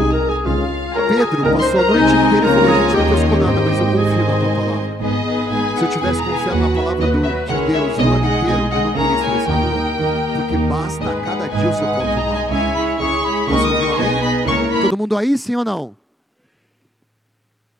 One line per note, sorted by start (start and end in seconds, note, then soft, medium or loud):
0.00 0.35 C2 medium
0.00 0.35 C3 soft
0.00 0.14 G#3 soft
0.00 0.33 G#3 medium
0.00 0.14 D#4 soft
0.00 0.33 D#4 soft
0.00 0.12 G#4 medium
0.00 0.33 D#5 soft
0.00 0.12 G#5 soft
0.00 0.33 G#5 soft
0.13 0.31 A#4 medium
0.13 0.29 A#5 soft
0.29 0.47 G#4 medium
0.29 0.36 G#5 medium
0.46 0.85 C#2 medium
0.46 0.85 C#3 medium
0.46 0.63 G#3 soft
0.46 0.63 C#4 soft
0.46 0.95 F4 medium
0.46 0.94 F5 medium
0.95 1.32 G#3 medium
0.95 1.32 F4 soft
0.95 1.22 A#4 medium
0.95 1.32 C#5 medium
0.95 1.32 G#5 medium
0.95 1.20 A#5 medium
1.19 1.45 G#4 medium
1.19 1.44 G#5 medium
1.43 1.84 C#2 medium
1.43 1.83 C#3 medium
1.43 1.62 G3 medium
1.43 1.81 A#3 medium
1.43 1.81 D#4 medium
1.43 1.62 D#4 medium
1.43 1.53 A#4 medium
1.43 1.81 D#5 medium
1.43 1.81 G5 soft
1.43 1.50 A#5 medium
1.59 1.80 C5 medium
1.59 1.66 C6 medium
1.76 1.93 A#4 medium
1.76 1.93 A#5 medium
1.93 2.40 C2 medium
1.93 2.40 C3 medium
1.93 2.40 G#3 medium
1.93 2.40 C4 medium
1.93 2.40 D#4 medium
1.93 2.45 D#4 medium
1.93 2.40 D#4 medium
1.93 2.43 D#5 medium
1.93 2.40 D#5 medium
1.93 2.41 G#5 medium
2.43 2.94 C#2 medium
2.43 2.93 C#3 medium
2.43 2.94 F3 medium
2.43 2.93 A#3 medium
2.43 2.93 C#4 medium
2.43 2.94 F4 medium
2.43 2.70 A#4 medium
2.43 2.93 C#5 medium
2.43 2.51 A#5 medium
2.43 2.94 A#5 medium
2.68 2.93 G#4 medium
2.68 2.93 G#5 medium
2.93 3.46 D#2 medium
2.93 3.45 D#3 soft
2.93 3.46 D#3 medium
2.93 3.45 A#3 soft
2.93 3.45 C#4 soft
2.93 3.44 D#4 soft
2.93 3.01 G4 medium
2.93 3.45 C#5 soft
2.93 3.44 D#5 soft
2.93 3.11 G5 medium
3.12 3.20 F4 medium
3.12 3.29 F5 medium
3.28 3.46 G4 medium
3.28 3.35 G5 medium
3.45 4.81 G#1 soft
3.45 4.81 G#2 soft
3.45 4.20 G#2 medium
3.45 3.96 D#3 soft
3.45 3.96 C4 soft
3.45 3.97 C4 soft
3.45 3.96 D#4 soft
3.45 3.99 G4 medium
3.45 3.97 C5 soft
3.45 3.97 D#5 soft
3.45 3.97 G5 medium
3.97 4.74 D#3 soft
3.97 4.79 C4 soft
3.97 4.74 C4 soft
3.97 4.79 D#4 soft
3.97 4.76 G#4 soft
3.97 4.80 C5 soft
3.97 4.80 D#5 soft
3.97 4.76 G#5 soft
5.00 5.44 G#1 soft
5.00 5.44 G#2 soft
5.00 5.24 B3 soft
5.00 5.25 D#4 soft
5.00 5.25 G#4 soft
5.00 6.47 G#4 soft
5.00 5.26 B4 soft
5.00 5.48 D#5 medium
5.26 5.50 B3 soft
5.26 5.50 D#4 soft
5.26 5.50 G#4 soft
5.26 5.51 B4 soft
5.51 5.93 G#1 soft
5.51 5.93 G#2 soft
5.51 5.75 B3 soft
5.51 5.75 D#4 soft
5.51 5.75 G#4 soft
5.51 5.75 B4 soft
5.51 5.77 G#5 medium
5.76 6.00 B3 soft
5.76 6.01 D#4 soft
5.76 6.00 G#4 soft
5.76 5.99 B4 soft
5.76 6.01 F#5 medium
6.01 6.43 E1 soft
6.01 6.43 E2 soft
6.01 6.25 B3 soft
6.01 6.25 E4 soft
6.01 6.25 G#4 soft
6.01 6.24 B4 soft
6.01 6.08 G#5 medium
6.18 6.34 A#5 medium
6.25 6.51 B3 soft
6.25 6.51 E4 soft
6.25 6.51 G#4 soft
6.25 6.50 B4 soft
6.34 6.51 G#5 medium
6.51 6.93 D#2 medium
6.51 6.75 F#3 soft
6.51 7.03 F#4 soft
6.51 6.75 F#4 soft
6.51 6.75 B4 soft
6.51 6.76 F#5 medium
6.75 7.00 F#3 soft
6.75 7.00 F#4 soft
6.75 7.00 B4 soft
6.75 6.83 E5 soft
7.00 7.42 D#2 soft
7.00 7.24 F#3 soft
7.00 7.24 F#4 soft
7.00 7.25 B4 soft
7.00 7.49 B4 soft
7.00 7.08 D#5 soft
7.24 7.49 F#3 soft
7.24 7.49 F#4 soft
7.24 7.50 B4 soft
7.24 7.32 E5 medium
7.49 7.91 C#2 medium
7.49 7.91 C#3 soft
7.49 7.73 G#3 soft
7.49 7.73 E4 soft
7.49 7.73 G#4 soft
7.49 8.00 A#4 soft
7.49 7.72 C#5 soft
7.49 7.57 F#5 medium
7.74 7.97 G#3 soft
7.74 7.98 E4 soft
7.74 7.97 G#4 soft
7.74 7.98 C#5 soft
7.74 7.82 E5 medium
7.99 8.40 B1 medium
7.99 8.40 B2 medium
7.99 8.22 G#3 soft
7.99 8.22 D#4 soft
7.99 8.21 G#4 soft
7.99 8.99 G#4 medium
7.99 8.21 D#5 soft
7.99 8.07 D#5 medium
8.23 8.47 G#3 soft
8.23 8.47 D#4 soft
8.23 8.46 G#4 soft
8.23 8.47 D#5 soft
8.23 8.47 F#5 medium
8.47 8.89 B1 soft
8.47 8.89 B2 medium
8.47 8.72 G#3 soft
8.47 8.72 D#4 soft
8.47 8.71 G#4 soft
8.47 8.71 D#5 soft
8.47 8.56 G#5 medium
8.72 8.97 G#3 soft
8.72 8.97 D#4 soft
8.72 8.96 G#4 soft
8.72 8.97 D#5 soft
8.72 8.80 F#5 medium
8.97 9.39 C#2 soft
8.97 9.39 C#3 medium
8.97 9.21 A#3 soft
8.97 9.21 E4 soft
8.97 9.21 G#4 soft
8.97 9.47 A#4 medium
8.97 9.21 C#5 soft
8.97 9.22 A#5 medium
9.22 9.47 A#3 soft
9.22 9.48 E4 soft
9.22 9.47 G#4 soft
9.22 9.48 C#5 soft
9.22 9.48 G#5 medium
9.47 9.91 D#2 soft
9.47 9.91 D#3 soft
9.47 9.73 A#3 soft
9.47 9.73 D#4 soft
9.47 9.72 G4 soft
9.47 10.73 A#4 soft
9.47 9.72 A#4 soft
9.47 10.49 G5 medium
9.73 9.99 A#3 soft
9.73 9.99 D#4 soft
9.73 9.98 G4 soft
9.73 9.98 A#4 soft
9.99 10.42 D#2 soft
9.99 10.42 D#3 soft
9.99 10.24 A#3 soft
9.99 10.24 D#4 soft
9.99 10.24 G4 soft
9.99 10.23 A#4 soft
10.25 10.49 A#3 soft
10.25 10.50 D#4 soft
10.25 10.50 G4 soft
10.25 10.49 A#4 soft
10.50 10.94 D#2 soft
10.50 10.93 D#3 soft
10.50 10.75 A#3 soft
10.50 10.75 D#4 soft
10.50 10.75 G4 soft
10.50 10.76 A#4 soft
10.76 11.01 A#3 soft
10.76 11.01 D#4 soft
10.76 11.01 G4 soft
10.76 11.01 A#4 soft
11.01 11.44 G#1 soft
11.01 11.44 G#2 soft
11.01 11.25 G#3 soft
11.01 11.25 D#4 soft
11.01 11.26 G#4 soft
11.01 11.48 B4 soft
11.01 11.26 B4 soft
11.01 11.09 D#5 soft
11.26 11.51 G#3 soft
11.26 11.51 D#4 soft
11.26 11.52 G#4 soft
11.26 11.52 B4 soft
11.26 11.34 F#5 soft
11.51 11.94 G#1 soft
11.51 11.94 G#2 soft
11.51 11.76 G#3 soft
11.51 11.76 D#4 soft
11.51 11.76 G#4 soft
11.51 11.76 B4 soft
11.51 12.49 D#5 soft
11.51 11.76 G#5 soft
11.76 12.01 G#3 soft
11.76 12.01 D#4 soft
11.76 12.01 G#4 soft
11.76 12.01 B4 soft
11.76 12.01 F#5 soft
12.01 12.43 B1 soft
12.01 12.43 B2 soft
12.01 12.25 G#3 soft
12.01 12.25 D#4 soft
12.01 12.25 G#4 soft
12.01 12.25 D#5 soft
12.01 12.18 G#5 medium
12.18 12.35 A#5 medium
12.26 12.50 G#3 soft
12.26 12.51 D#4 soft
12.26 12.51 G#4 soft
12.26 12.51 D#5 soft
12.35 12.42 G#5 medium
12.51 12.92 C#2 soft
12.51 12.92 C#3 medium
12.51 12.74 G#3 soft
12.51 12.75 E4 soft
12.51 12.74 G#4 soft
12.51 12.74 C#5 soft
12.51 13.02 E5 medium
12.51 12.75 G#5 medium
12.75 12.99 G#3 soft
12.75 12.99 E4 soft
12.75 12.99 G#4 soft
12.75 12.99 C#5 soft
12.75 12.83 B5 medium
12.99 13.41 C#2 medium
12.99 13.41 C#3 medium
12.99 13.23 G#3 soft
12.99 13.23 E4 soft
12.99 13.23 G#4 soft
12.99 13.51 G#4 soft
12.99 13.23 C#5 soft
12.99 13.24 C#6 medium
13.23 13.48 G#3 soft
13.23 13.48 E4 soft
13.23 13.48 G#4 soft
13.23 13.48 C#5 soft
13.23 13.48 B5 medium
13.48 13.90 C#2 medium
13.48 13.90 C#3 medium
13.48 13.72 A#3 medium
13.48 13.72 D#4 medium
13.48 13.73 G4 soft
13.48 13.97 A#4 medium
13.48 13.73 D#5 soft
13.48 13.65 C#6 medium
13.65 13.81 D#6 medium
13.73 13.97 A#3 soft
13.73 13.96 D#4 soft
13.73 13.98 G4 soft
13.73 13.97 D#5 soft
13.81 13.98 C#6 medium
13.97 14.39 B1 medium
13.97 14.39 B2 medium
13.97 14.21 B3 soft
13.97 14.21 D#4 soft
13.97 14.22 G#4 medium
13.97 14.49 B4 medium
13.97 14.22 D#5 medium
13.97 14.23 G#5 medium
14.22 14.46 B3 soft
14.22 14.46 D#4 soft
14.22 14.47 G#4 soft
14.22 14.47 D#5 soft
14.22 14.30 B5 medium
14.47 14.89 C#2 medium
14.47 14.89 C#3 medium
14.47 14.70 A#3 soft
14.47 14.70 E4 soft
14.47 14.71 A#4 medium
14.47 14.90 A#4 medium
14.47 14.71 C#5 soft
14.47 14.55 C#6 medium
14.71 14.90 A#3 soft
14.71 14.90 E4 soft
14.71 14.90 A#4 soft
14.71 14.90 C#5 soft
14.71 14.90 B5 medium